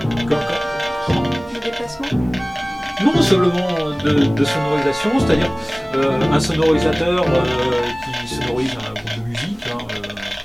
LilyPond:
<<
  \new Staff \with { instrumentName = "Violin" } { \time 4/4 \key d \minor \tempo 4 = 117 r1 | r1 | r1 | r4 f''4 a''8 bes''8 a''4 |
a''8 r2. r8 | }
  \new Staff \with { instrumentName = "Bandoneon" } { \time 4/4 \key d \minor << { r8 g''4. f''8 d''8 f''8 e''8 | r8 cis'''4. b''8 g''8 b''8 a''8 | r8 f''4. e''8 cis''8 e''8 f''16 e''16 | <a' d'' f''>8 r8 <a' d'' f''>8 r8 <a' d'' f''>8 r4. |
r1 | } \\ { r8 <bes' d''>4. <bes' d''>2 | r8 g''4. <d'' g''>2 | r8 <a' cis''>4. <a' cis''>2 | r1 |
r1 | } >> }
  \new Staff \with { instrumentName = "Grand piano" } { \clef bass \time 4/4 \key d \minor <bes,, bes, d f bes f'>8 r4. <f,, f, d f bes f'>8 r4. | <b,, b, d g b g'>8 r4. <b,, b, d g b g'>8 r4 r32 fis,,32 g,,32 gis,,32 | <a,, a, e a cis' a'>8 r4. <e,, e, e a cis' a'>8 r4 r32 b,,32 c,32 cis,32 | <a, d f>8 r8 <a, d f>8 r8 <a, d f>8 r4. |
<d, a d' f'>8 r2. r8 | }
  \new Staff \with { instrumentName = "Double bass" } { \clef bass \time 4/4 \key d \minor bes,,8 r4. f,,8 r4. | b,,8 r4. b,,8 r4 g,,8 | a,,8 r4. e,,8 r4 c,8 | d,8 r8 d,8 r8 d,8 r4. |
d,8 r2. r8 | }
>>